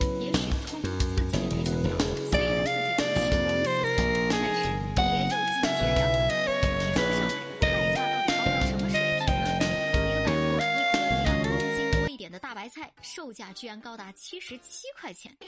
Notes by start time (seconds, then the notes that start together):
Already playing: C#3 F#3 B3 E4 B4
0.01 kick, hi-hat pedal, ride
0.34 B1, snare, hi-hat pedal, ride
0.52 kick
0.67 muted slap bass stroke, hi-hat pedal, ride
0.84 F#2, ride
1.00 kick, hi-hat pedal, ride
1.18 kick
1.33 F#1 C#3 F#3 B3 E4 G#4, snare, hi-hat pedal, ride
1.51 E1, ride
1.66 C#3 F#3 B3 E4 B4, hi-hat pedal, ride
1.84 E1
1.99 C#3 F#3 B3 E4 G#4, snare, hi-hat pedal, ride
2.17 ride
2.32 A#1 C3 F3 A#3 D#4 G#4 D5, kick, ride
2.66 F5, hi-hat pedal, ride
2.98 C3 F3 A#3 D#4 G#4 D5, muted slap bass stroke, snare, ride
3.15 A#1 C3 F3 A#3 D#4 G4
3.32 F2, kick, hi-hat pedal, ride
3.49 ride
3.64 C5, ride
3.83 A#4, muted slap bass stroke
3.98 A#1, kick, hi-hat pedal, ride
4.15 ride
4.30 C3 F3 A#3 D#4 G#4, snare, ride
4.63 G1, hi-hat pedal, ride
4.96 F#1 C#3 F#3 B3 E4 G#4 F#5, kick, ride
5.30 G#5, hi-hat pedal, ride
5.47 ride
5.63 C#3 F#3 B3 E4 A#4 E5, muted slap bass stroke, snare, ride
5.80 B1 C#3 F#3 B3 E4 B4
5.96 B1, kick, snare, hi-hat pedal, ride
6.14 ride
6.30 D#5, ride
6.46 C#5, muted slap bass stroke
6.63 F#1, kick, hi-hat pedal, ride
6.80 snare, ride
6.95 A#1 C#3 F#3 B3 E4 G#4 B4, snare, ride
7.29 hi-hat pedal, ride
7.61 F1 D3 G3 C4 F4 A#4 D#5, kick, ride
7.95 G5, hi-hat pedal, ride
8.28 D3 G3 C4 F4 A#4 F5, muted slap bass stroke, snare, ride
8.45 F1 D3 G3 C4 F4 C5
8.61 C2, kick, snare, hi-hat pedal, ride
8.79 ride
8.94 D#5, ride
9.12 muted slap bass stroke
9.20 A5
9.27 F1 G5, kick, hi-hat pedal, ride
9.45 snare, ride
9.60 D3 G3 C4 F4 A#4 D#5, snare, ride
9.78 muted slap bass stroke
9.93 G#1 D#3 G#3 C#4 F#4 A#4, kick, hi-hat pedal, ride
10.27 D#2 C#5, ride
10.59 F5, hi-hat pedal, ride
10.78 ride
10.93 D#3 G#3 C#4 F#4 A#4, muted slap bass stroke, snare, ride
11.10 C#2 D#3 G#3 C#4 F#4 C#5
11.25 C#2 D#5, kick, hi-hat pedal, ride
11.44 A#4, ride
11.60 ride
11.77 muted slap bass stroke
11.93 G#1, kick, hi-hat pedal, ride